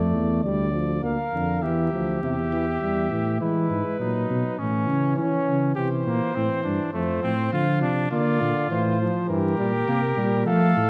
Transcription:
Already playing: tuba F2, trombone A3, cornet D5
0.14 tuba E2
0.43 tuba D2, trombone G3, cornet D5
0.74 trombone F3
1.02 tuba D2, trombone A#3, trumpet A#4, cornet F5
1.33 tuba F2, trombone D3
1.62 tuba E2, trombone E3, trumpet G4, cornet E5
1.92 tuba D2, trombone F3
2.22 tuba E2, trombone C3, cornet E5
2.52 trombone E3
2.81 tuba E2, trombone G3
3.10 tuba A2, trombone E3
3.40 tuba E3, trombone G#3, trumpet E4, cornet B4
3.70 tuba G#2
3.99 tuba A#2, trombone F#3, trumpet D#4
4.30 tuba B2
4.58 tuba A2, trombone E3, trumpet C#4, cornet C#5
4.88 tuba C#3
5.16 tuba E3, trumpet C#4, cornet C#5
5.47 tuba C#3
5.75 tuba C3, trombone E3, trumpet G4, cornet C5
6.06 tuba A#2, trumpet A#3
6.35 tuba A2, trombone E3, trumpet C4
6.63 tuba G2, trumpet D4
6.93 tuba F2, trombone F3, trumpet A3, cornet C5
7.23 tuba A2, trumpet C4
7.53 tuba D3, trombone F3, trumpet F4
7.81 tuba C3, trumpet D4
8.11 tuba D3, trombone A#3, trumpet F4, cornet D5
8.41 tuba A#2, trombone D3
8.70 tuba A2, trombone E3, cornet C5
9.01 trombone F3
9.27 tuba G2, trombone E3, trumpet G4, cornet A#4
9.58 tuba A#2, trombone G3
9.88 tuba C3, trombone A#3
10.16 tuba A#2, trombone G3
10.46 tuba F3, trombone A3, trumpet A4, cornet F5
10.76 tuba A2

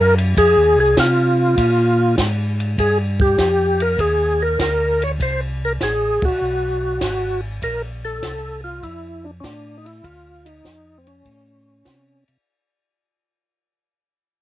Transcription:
Already playing: tonewheel organ F#2 A#4
0.18 ride
0.37 tonewheel organ F2 G#4, kick, ride
0.57 tonewheel organ D#2
0.77 tonewheel organ C2 G#4
0.97 tonewheel organ C3 F4, kick, snare, hi-hat pedal, ride
1.57 tonewheel organ A#2, kick, ride
2.18 tonewheel organ G#2, kick, snare, hi-hat pedal, ride
2.60 ride
2.78 tonewheel organ G2 G#4, kick, ride
3.20 tonewheel organ G4, kick
3.38 tonewheel organ F2, kick, snare, hi-hat pedal, ride
3.80 tonewheel organ A#4, ride
3.99 tonewheel organ D#2 G#4, kick, ride
4.42 tonewheel organ A#4
4.59 tonewheel organ D2 A#4, kick, snare, hi-hat pedal, ride
5.02 tonewheel organ C#5, ride
5.20 tonewheel organ C2 C5, kick, ride
5.65 tonewheel organ A#4
5.80 tonewheel organ A1 G#4, kick, snare, hi-hat pedal, ride
6.22 tonewheel organ A1 F#4, kick, ride
6.41 tonewheel organ B1
7.01 tonewheel organ G#1, kick, snare, hi-hat pedal, ride
7.62 tonewheel organ A#1 A#4, kick, ride
8.05 tonewheel organ A4
8.22 tonewheel organ C2, kick, snare, hi-hat pedal, ride
8.64 tonewheel organ F4
8.83 tonewheel organ F2 E4, kick, ride
9.24 tonewheel organ D4
9.40 tonewheel organ A2 C#4, kick, snare, hi-hat pedal, ride
9.44 tonewheel organ D4
9.78 tonewheel organ D#4
9.85 tonewheel organ E4, ride
10.04 tonewheel organ D2 F4, kick, ride
10.45 tonewheel organ D#4, ride
10.65 tonewheel organ F2, kick, snare, hi-hat pedal
10.98 tonewheel organ C4
11.07 tonewheel organ C#4, ride
11.25 tonewheel organ A2, kick, ride
11.85 tonewheel organ C3, kick, snare, hi-hat pedal, ride
12.28 tonewheel organ C3, ride

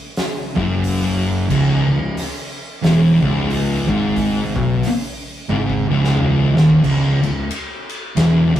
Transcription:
0.17 snare, open hi-hat
0.56 picked electric bass F#1, distorted electric guitar F#2, kick
0.84 open hi-hat
1.50 picked electric bass C#1, distorted electric guitar C#2, kick, crash
1.89 picked electric bass C#1, distorted electric guitar C#2
2.17 snare, open hi-hat
2.83 picked electric bass E1, distorted electric guitar E2, snare, open hi-hat
3.22 picked electric bass C#1, distorted electric guitar C#2, kick
3.50 open hi-hat
3.88 picked electric bass G#1, distorted electric guitar G#2, kick
4.16 kick, open hi-hat
4.56 picked electric bass B1, distorted electric guitar B2, kick
4.83 snare, open hi-hat
5.49 picked electric bass G#1, distorted electric guitar G#2, high tom
5.70 kick
5.89 picked electric bass C#1, distorted electric guitar C#2
6.04 snare
6.17 mid tom
6.55 picked electric bass D#1, distorted electric guitar D#2, snare
6.70 kick
6.83 picked electric bass C#1, distorted electric guitar C#2, kick, crash
7.22 picked electric bass C#1, distorted electric guitar C#2, ride
7.51 ride
7.89 ride
8.16 picked electric bass E1, distorted electric guitar E2, snare, ride
8.56 picked electric bass C#1, distorted electric guitar C#2, kick, ride

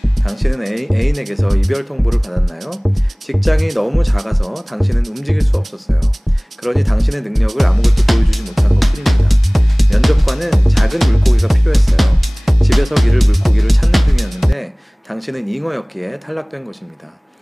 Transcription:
0.04 fm bass G1
0.17 fm bass G1, shaker
0.28 shaker
0.41 fm bass D1
0.53 shaker
0.66 shaker
0.77 shaker
0.90 fm bass G2
1.01 fm bass F1, shaker
1.14 shaker
1.26 shaker
1.39 fm bass G2
1.50 fm bass G1, shaker
1.63 fm bass G2, shaker
1.75 shaker
1.99 fm bass G1
2.12 fm bass G1, shaker
2.23 shaker
2.36 fm bass D1
2.48 shaker
2.61 shaker
2.72 shaker
2.85 fm bass G2
2.96 fm bass F1, shaker
3.10 shaker
3.21 shaker
3.34 fm bass G2
3.45 fm bass G1, shaker
3.58 fm bass G2, shaker
3.70 shaker
3.94 fm bass G1
4.07 fm bass G1, shaker
4.18 shaker
4.32 fm bass D1
4.43 shaker
4.56 shaker
4.67 shaker
4.80 fm bass G2
4.92 fm bass F1, shaker
5.05 shaker
5.16 shaker
5.29 fm bass G2
5.40 fm bass G1, shaker
5.53 fm bass G2, shaker
5.65 shaker
5.89 fm bass G1
6.02 fm bass G1, shaker
6.14 shaker
6.27 fm bass D1
6.38 shaker
6.51 shaker
6.62 shaker
6.75 fm bass G2
6.87 fm bass G1, shaker
7.00 fm bass G1, shaker
7.11 shaker
7.36 fm bass G1, shaker
7.49 shaker
7.60 kick, ride, shaker
7.84 fm bass G1, snare, open hi-hat, ride, shaker
7.97 fm bass G1, snare, open hi-hat, shaker
8.08 kick, snare, ride, shaker
8.22 fm bass D1
8.33 open hi-hat, ride, shaker
8.46 ride, shaker
8.57 kick, ride, shaker
8.71 fm bass G2
8.82 fm bass F1, snare, open hi-hat, ride, shaker
8.95 shaker
9.06 kick, snare, ride, shaker
9.19 fm bass G2, ride
9.31 fm bass G1, open hi-hat, ride, shaker
9.43 fm bass G2, open hi-hat, ride, shaker
9.55 kick, ride, shaker
9.68 snare
9.79 fm bass G1, open hi-hat, ride, shaker
9.92 fm bass G1, open hi-hat, shaker
10.04 kick, snare, ride, shaker
10.17 fm bass D1, snare
10.28 open hi-hat, ride, shaker
10.41 shaker
10.52 kick, ride, shaker
10.66 fm bass G2
10.77 fm bass F1, snare, open hi-hat, ride, shaker
10.90 snare, shaker
11.01 kick, snare, ride, shaker
11.14 fm bass G2
11.25 fm bass G1, open hi-hat, ride, shaker
11.39 fm bass G2, open hi-hat, shaker
11.50 kick, ride, shaker
11.74 fm bass G1, snare, open hi-hat, ride, shaker
11.87 fm bass G1, snare, open hi-hat, shaker
11.99 kick, snare, ride, shaker
12.12 fm bass D1
12.23 open hi-hat, ride, shaker
12.36 ride, shaker
12.48 kick, ride, shaker
12.61 fm bass G2
12.72 fm bass F1, snare, open hi-hat, ride, shaker
12.85 shaker
12.97 kick, snare, ride, shaker
13.10 fm bass G2, ride
13.21 fm bass G1, open hi-hat, ride, shaker
13.34 fm bass G2, open hi-hat, ride, shaker
13.45 kick, ride, shaker
13.58 snare
13.70 fm bass G1, open hi-hat, ride, shaker
13.83 fm bass G1, open hi-hat, shaker
13.94 kick, snare, ride, shaker
14.07 fm bass D1, snare
14.19 open hi-hat, ride, shaker
14.32 shaker
14.42 kick, ride, shaker

